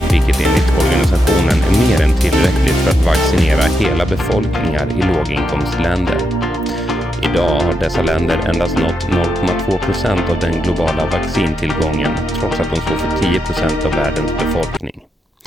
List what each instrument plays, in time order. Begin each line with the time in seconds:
Already playing: string section D#3 G3 G4
0.10 detuned saw bass C2, string section C4, supersaw synth C4 D#4 G4, grand piano G4, kick, closed hi-hat, ride
0.22 closed hi-hat
0.33 open hi-hat, ride
0.45 detuned saw bass C2, supersaw synth C4 D#4 A4, grand piano A4, closed hi-hat
0.57 kick, snare, closed hi-hat, ride
0.68 cross-stick, closed hi-hat
0.80 detuned saw bass C2, supersaw synth C4 D#4 F4, grand piano F4, open hi-hat, ride
0.92 closed hi-hat
1.04 kick, closed hi-hat, ride
1.15 open hi-hat
1.27 detuned saw bass C2, supersaw synth C4 D#4 A4, grand piano A4, cross-stick, open hi-hat, ride
1.39 closed hi-hat
1.50 kick, snare, closed hi-hat, ride
1.62 detuned saw bass C2, supersaw synth C4 D#4 G4, grand piano G4, closed hi-hat
1.74 open hi-hat, ride
1.86 closed hi-hat
1.97 detuned saw bass C2, supersaw synth C4 D#4 G4, grand piano G4, kick, closed hi-hat, ride
2.09 closed hi-hat
2.21 open hi-hat, ride
2.32 detuned saw bass C2, supersaw synth C4 D#4 A4, grand piano A4, closed hi-hat
2.44 kick, snare, closed hi-hat, ride
2.56 cross-stick, closed hi-hat
2.68 detuned saw bass C2, supersaw synth C4 D#4 F4, grand piano F4, open hi-hat, ride
2.79 closed hi-hat
2.91 kick, closed hi-hat, ride
3.03 closed hi-hat
3.14 detuned saw bass C2, supersaw synth C4 D#4 A4, grand piano A4, cross-stick, snare, open hi-hat, ride
3.26 closed hi-hat
3.38 kick, snare, open hi-hat, ride
3.50 detuned saw bass C2, supersaw synth C4 D#4 G4, grand piano G4, closed hi-hat
3.61 open hi-hat, ride
3.73 closed hi-hat
3.84 detuned saw bass A#1, clean electric guitar D3 F3 A#3 F4, supersaw synth A#3 D4 F4, string section F4 A#4 D5 A#5, closed hi-hat, impact
3.97 closed hi-hat
4.08 closed hi-hat
4.19 clean electric guitar D3 F3 A#3 F4, supersaw synth A#3 D4 G4, closed hi-hat
4.32 closed hi-hat
4.43 closed hi-hat
4.54 clean electric guitar D3 F3 A#3 F4, supersaw synth A#3 D4 F4, closed hi-hat
4.67 closed hi-hat
4.79 closed hi-hat
4.90 closed hi-hat
5.01 clean electric guitar D3 F3 A#3 F4, supersaw synth A#3 D4 G4, closed hi-hat
5.14 closed hi-hat
5.25 closed hi-hat
5.36 clean electric guitar D3 F3 A#3 G4, supersaw synth A#3 D4 F4, closed hi-hat
5.49 closed hi-hat
5.61 closed hi-hat
5.72 clean electric guitar D3 F3 A#3 F4, supersaw synth A#3 D4 F4, closed hi-hat
5.84 closed hi-hat
5.96 closed hi-hat
6.07 clean electric guitar D3 F3 A#3 F4, supersaw synth A#3 D4 G4, closed hi-hat
6.19 closed hi-hat
6.31 closed hi-hat
6.42 clean electric guitar D3 F3 A#3 F4, supersaw synth A#3 D4 F4, closed hi-hat
6.54 closed hi-hat
6.66 closed hi-hat
6.78 closed hi-hat
6.89 clean electric guitar D3 F3 A#3 F4, supersaw synth A#3 D4 G4, closed hi-hat
7.01 closed hi-hat
7.13 closed hi-hat
7.24 clean electric guitar D3 F3 A#3 G4, supersaw synth A#3 D4 F4, closed hi-hat
7.36 closed hi-hat
7.48 closed hi-hat
7.59 detuned saw bass F1, clean electric guitar C3 F3 A3 F4, supersaw synth A3 C4 F4, string section A4 C5 A5, closed hi-hat
7.72 closed hi-hat
7.83 closed hi-hat
7.94 clean electric guitar C3 F3 A3 F4, supersaw synth A3 C4 G4, closed hi-hat
8.07 closed hi-hat
8.19 closed hi-hat
8.30 clean electric guitar C3 F3 A3 F4, supersaw synth A3 C4 D#4, closed hi-hat
8.42 closed hi-hat
8.54 closed hi-hat
8.65 closed hi-hat
8.76 clean electric guitar C3 F3 A3 F4, supersaw synth A3 C4 G4, closed hi-hat
8.89 closed hi-hat
9.01 closed hi-hat
9.12 clean electric guitar C3 F3 A3 G4, supersaw synth A3 C4 F4, closed hi-hat
9.24 closed hi-hat
9.36 closed hi-hat
9.47 clean electric guitar C3 F3 A3 F4, supersaw synth A3 C4 F4, string section D5, closed hi-hat
9.59 closed hi-hat
9.71 closed hi-hat
9.82 clean electric guitar C3 F3 A3 F4, supersaw synth A3 C4 G4, closed hi-hat
9.94 closed hi-hat
10.06 closed hi-hat
10.17 clean electric guitar C3 F3 A3 F4, supersaw synth A3 C4 D#4, closed hi-hat
10.29 closed hi-hat
10.41 closed hi-hat
10.53 closed hi-hat
10.65 supersaw synth A3 C4 D#4, closed hi-hat
10.76 closed hi-hat
10.87 clean electric guitar C3 F3 A3 G4, closed hi-hat
11.00 supersaw synth A3 C4 D#4, closed hi-hat
11.11 clean electric guitar C3 F3 A3 F4, supersaw synth A3 C4 G4, closed hi-hat
11.23 closed hi-hat
11.34 detuned saw bass D#1, clean electric guitar D#3 G3 A#3 G4, supersaw synth A#3 D#4 G4, string section G4 A#4 D#5 A#5, closed hi-hat
11.47 closed hi-hat
11.58 closed hi-hat
11.69 clean electric guitar D#3 G3 A#3 G4, supersaw synth A#3 D#4 A#4, closed hi-hat
11.82 closed hi-hat
11.94 closed hi-hat
12.04 clean electric guitar D#3 G3 A#3 G4, supersaw synth A#3 D#4 F4, closed hi-hat
12.17 closed hi-hat
12.29 closed hi-hat
12.40 closed hi-hat
12.51 clean electric guitar D#3 G3 A#3 G4, supersaw synth A#3 D#4 A#4, closed hi-hat
12.64 closed hi-hat
12.76 closed hi-hat
12.86 clean electric guitar D#3 G3 A#3 A#4, supersaw synth A#3 D#4 G4, closed hi-hat
12.99 closed hi-hat
13.11 closed hi-hat
13.22 clean electric guitar D#3 G3 A#3 G4, supersaw synth A#3 D#4 G4, closed hi-hat
13.34 closed hi-hat
13.46 closed hi-hat
13.57 clean electric guitar D#3 G3 A#3 G4, supersaw synth A#3 D#4 A#4, closed hi-hat
13.69 closed hi-hat
13.81 closed hi-hat
13.92 clean electric guitar D#3 G3 A#3 G4, supersaw synth A#3 D#4 F4, closed hi-hat
14.04 closed hi-hat
14.16 closed hi-hat
14.28 closed hi-hat
14.39 clean electric guitar D#3 G3 A#3 G4, supersaw synth A#3 D#4 A#4, closed hi-hat
14.51 closed hi-hat
14.63 closed hi-hat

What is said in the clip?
vilket enligt organisationen är mer än tillräckligt för att vaccinera hela befolkningar i låginkomstländer. Idag har dessa länder endast nått 0,2 procent av den globala vaccintillgången trots att de står för 10 procent av världens befolkning.